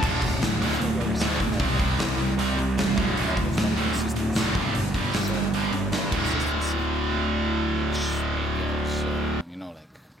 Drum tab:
CC |x---------------|----------------|----------------|--------------x-|
HH |--o-o-o-o-o-o-o-|o-o-o-o-o-o-o-o-|o-o-o-o-o-o-o-o-|o-o-o-o-o-o-o---|
SD |----o-------o--o|----o-------oo--|----o-------oo--|----o-------o---|
BD |o-o-----------o-|o-o-----------o-|--o-----------o-|--o-----------o-|

CC |----------------|----------------|
HH |----------------|----------------|
SD |----------------|----------------|
BD |----------------|----------------|